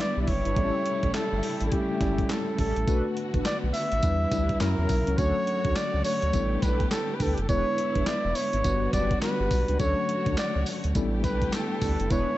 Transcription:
Already playing: string section D3 G3 B3 E4, tine electric piano G3 D4 E4 B4
0.00 muted trumpet D5, clap
0.16 analog synth bass B1, analog polysynth D4 E4 G4 B4
0.22 muted trumpet D5
0.28 analog synth bass F#1, muted trumpet C#5, kick, open hi-hat
0.45 analog synth bass G1, analog polysynth D4 E4 G4 B4, closed hi-hat
0.56 analog synth bass A1, string section C#3 A3, tine electric piano G3 B3 E4 A4, analog polysynth C#4 E4 G4 A4, kick, closed hi-hat
0.63 tine electric piano C#4
0.86 closed hi-hat
1.03 analog synth bass A1, analog polysynth C#4 E4 G4 A4, kick, closed hi-hat
1.14 muted trumpet A4, snare, clap, closed hi-hat
1.33 analog synth bass G1
1.43 open hi-hat
1.61 analog synth bass A1, closed hi-hat
1.67 muted trumpet A4
1.72 tine electric piano G3 C#4 E4 A4, muted trumpet G4, kick, closed hi-hat
2.00 analog synth bass G1, tine electric piano G3 C#4 E4 A4, analog polysynth C#4 E4 G4 A4, kick, snare, closed hi-hat
2.18 kick, closed hi-hat
2.30 muted trumpet A4, snare, clap, closed hi-hat
2.58 analog synth bass A1, analog polysynth C#4 E4 G4 A4, muted trumpet A4, kick, open hi-hat
2.76 analog synth bass A1, closed hi-hat
2.87 analog synth bass B1, string section D3 B3 F#4, tine electric piano A3 D4 F#4 B4, analog polysynth D4 F#4 A4 B4, kick, closed hi-hat, tambourine
3.17 closed hi-hat
3.34 analog synth bass A1, analog polysynth D4 F#4 A4 B4, kick, closed hi-hat
3.45 muted trumpet D5, snare, clap, closed hi-hat, tambourine
3.64 analog synth bass B1
3.74 muted trumpet E5, open hi-hat, tambourine
3.92 analog synth bass A1, closed hi-hat
4.03 analog synth bass E2, tine electric piano G3 D4 E4 B4, string section G3 E4, kick, closed hi-hat, tambourine
4.31 analog synth bass D2, tine electric piano G3 D4 E4 B4, analog polysynth D4 E4 G4 B4, kick, snare, closed hi-hat, tambourine
4.49 kick, closed hi-hat
4.60 analog synth bass F#2, string section C#3 F#3 A#3, tine electric piano F#3 C#4 E4 A#4, muted trumpet A#4, snare, clap, closed hi-hat, tambourine
4.78 analog synth bass E2, analog polysynth C#4 E4 F#4 A#4
4.89 analog synth bass B1, kick, open hi-hat, tambourine
5.07 analog synth bass C#2, analog polysynth C#4 E4 F#4 A#4, closed hi-hat
5.18 analog synth bass D2, string section D3 A3 F#4 C#5, tine electric piano F#3 A3 C#4 D4 A4, analog polysynth D4 F#4 A4 C#5, muted trumpet C#5, kick, closed hi-hat, tambourine
5.47 closed hi-hat
5.64 analog synth bass D2, analog polysynth D4 F#4 A4 C#5, kick, closed hi-hat
5.76 muted trumpet D5, snare, clap, closed hi-hat, tambourine
5.94 analog synth bass C#2
6.04 muted trumpet C#5, open hi-hat, tambourine
6.22 analog synth bass D2, closed hi-hat
6.33 analog synth bass A1, tine electric piano G3 B3 D4 E4 A4, string section B3 G4, kick, closed hi-hat, tambourine
6.62 analog synth bass B1, analog polysynth D4 G4 A4 B4, muted trumpet B4, kick, snare, closed hi-hat, tambourine
6.80 kick, closed hi-hat
6.91 muted trumpet A4, snare, clap, closed hi-hat, tambourine
7.15 muted trumpet B4
7.20 analog synth bass D2, analog polysynth D4 G4 A4 B4, muted trumpet A4, kick, open hi-hat, tambourine
7.34 analog synth bass F#1, muted trumpet G4, closed hi-hat
7.42 muted trumpet A4
7.49 analog synth bass E1, string section D3 G#3 B3 E4, tine electric piano G#3 B3 D4 E4 B4, analog polysynth D4 E4 G#4 B4, muted trumpet C#5, kick, closed hi-hat, tambourine
7.78 closed hi-hat
7.95 analog synth bass F#1, analog polysynth D4 E4 G#4 B4, kick, closed hi-hat
8.06 muted trumpet D5, snare, clap, closed hi-hat, tambourine
8.25 analog synth bass E1
8.35 muted trumpet C#5, open hi-hat, tambourine
8.53 analog synth bass G#1, closed hi-hat
8.64 analog synth bass G1, tine electric piano G3 B3 D4 F#4 B4, string section G3 F#4, kick, closed hi-hat, tambourine
8.93 analog synth bass F#1, analog polysynth D4 F#4 G4 B4, muted trumpet D5, kick, snare, closed hi-hat, tambourine
9.11 kick, closed hi-hat
9.22 muted trumpet B4, snare, clap, closed hi-hat, tambourine
9.39 analog synth bass G1, analog polysynth D4 F#4 G4 B4
9.51 analog synth bass B1, kick, open hi-hat, tambourine
9.68 analog synth bass C#2, analog polysynth D4 F#4 G4 B4, closed hi-hat
9.79 analog synth bass D2, tine electric piano F#3 A3 C#4 D4 A4, string section A3 F#4 C#5, analog polysynth D4 F#4 A4 C#5, muted trumpet C#5, kick, closed hi-hat, tambourine
10.09 closed hi-hat
10.26 analog synth bass D2, analog polysynth D4 F#4 A4 C#5, kick, closed hi-hat
10.37 muted trumpet D5, snare, clap, closed hi-hat, tambourine
10.56 analog synth bass C#2
10.66 open hi-hat, tambourine
10.84 analog synth bass D2, closed hi-hat
10.95 analog synth bass A1, string section D3 A3 B3 G4, tine electric piano G3 B3 C#4 E4 A4, kick, closed hi-hat, tambourine
11.02 tine electric piano D4
11.23 analog synth bass B1, analog polysynth D4 G4 A4 B4, muted trumpet B4, kick, snare, closed hi-hat, tambourine
11.42 kick, closed hi-hat
11.53 muted trumpet A4, snare, clap, closed hi-hat, tambourine
11.81 analog synth bass D2, analog polysynth D4 G4 A4 B4, kick, open hi-hat, tambourine
12.00 analog synth bass F#1, closed hi-hat
12.10 analog synth bass E1, string section G#3 B3 E4, tine electric piano G#3 B3 D4 E4 B4, analog polysynth D4 E4 G#4 B4, muted trumpet C#5, kick, closed hi-hat, tambourine

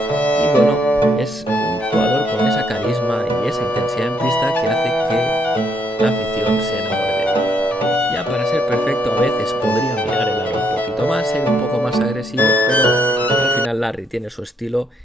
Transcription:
Already playing: bassoon A2
0.09 harpsichord D3, bassoon D3, violin E5
0.55 harpsichord A3 F#4 D5, violin D5
1.02 harpsichord A3 F#4 D5
1.47 harpsichord A2, bassoon A2, violin A5
1.82 violin G5
1.92 harpsichord A3 E4 C#5, violin F#5
2.27 violin E5
2.38 harpsichord A3 E4 C#5, violin F#5
2.73 violin E5
2.83 bassoon B2, harpsichord B2, violin D5
3.30 harpsichord B3 B4, violin D5
3.76 harpsichord B3 B4
4.19 bassoon E3, harpsichord E3, violin B5
4.55 violin A5
4.66 harpsichord B3 B4, violin G5
5.00 violin F#5
5.10 harpsichord B3 B4, violin G5
5.45 violin F#5
5.55 harpsichord A2, bassoon A2, violin E5
5.99 harpsichord A3 C#4 A4, violin E5
6.46 harpsichord A3 C#4 A4
6.90 bassoon G2, harpsichord G2, violin G5
7.27 violin F#5
7.35 harpsichord B3 D4 G4, violin E5
7.71 violin D5
7.81 harpsichord B3 D4 G4, violin F#5
8.16 violin E5
8.26 bassoon B2, harpsichord B2, violin D5
8.71 harpsichord B3 D4 F#4, violin D5
9.17 harpsichord B3 D4 F#4
9.62 bassoon A2, harpsichord A2, violin A5
9.97 violin G5
10.08 harpsichord C#4 E4 G4, violin F#5
10.45 violin E5
10.54 harpsichord C#4 E4 G4, violin F#5
10.77 violin E5
10.99 bassoon D3, harpsichord D3, violin E5
11.46 harpsichord A3 D4 F#4, violin D5
11.93 harpsichord A3 D4 F#4
12.38 bassoon A2, harpsichord A2, violin A6
12.71 violin G6
12.83 bassoon B2, harpsichord B2 C#4 E4 A4, violin F#6
13.19 violin E6
13.28 bassoon C#3, harpsichord C#3 C#4 E4 A4, violin F#6

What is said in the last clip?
Y bueno, es un jugador con esa carisma y esa intensidad en pista que hace que la afición se enamore de él. Ya para ser perfecto a veces podría mirar el aro un poquito más, ser un poco más agresivo, pero al final Larry tiene su estilo